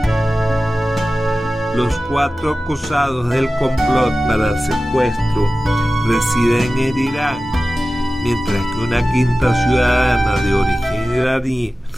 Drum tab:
CC |--------|x-------|--------|
SD |--o---o-|--o---o-|--o---o-|
BD |o---o---|o---o---|o---o---|